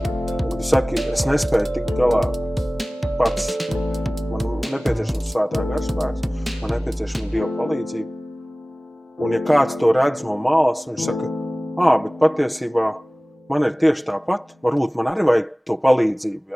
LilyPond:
<<
  \new Staff \with { instrumentName = "Kalimba" } { \time 4/4 \key a \minor \tempo 4 = 131 f''8 c''4 c''8 d''8 c''8 d''8 c''8 | a'8 d''4 c''8 r8 d''8 c''8 a'8 | r1 | r1 |
r1 | r1 | r1 | r1 | }
  \new Staff \with { instrumentName = "Grand piano" } { \time 4/4 \key a \minor <f a c' a'>1 | <f a c' a'>1 | <e a c' a'>1 | <e a c' a'>1 |
<f a c' a'>1 | <f a c' a'>1 | <e a c' a'>1~ | <e a c' a'>1 | }
  \new Staff \with { instrumentName = "808-style bass" } { \clef bass \time 4/4 \key a \minor f,,8. f,,8. f,,4 f,,8 f,,4 | f,,8. f,,8. f,,8 r8 f,,4 r8 | a,,8. a,,8. a,,8 r8 a,8 a,,8 r8 | a,,8. a,,8. a,,4 a,,4 a,,8 |
r1 | r1 | r1 | r1 | }
  \new DrumStaff \with { instrumentName = "Drums" } \drummode { \time 4/4 <hh bd>8 hh16 bd16 hh8 <hh bd>8 <hh sn>8 <hh bd>8 <hh bd>32 hh32 hh32 hh32 hh8 | <hh bd>8 hh16 <hh bd>16 hh8 <hho bd>8 <hh sn>8 bd8 <hh sn>16 sn16 <hh sn>16 sn16 | <hh bd>8 hh16 bd16 hh8 <hh bd>8 <hh sn>8 <hh bd>8 <hh bd>32 hh32 hh32 hh32 hh8 | <hh bd>8 hh16 <hh bd>16 hh8 <hh bd>8 <hh sn>8 bd8 hh8 <hh bd sn>8 |
r4 r4 r4 r4 | r4 r4 r4 r4 | r4 r4 r4 r4 | r4 r4 r4 r4 | }
>>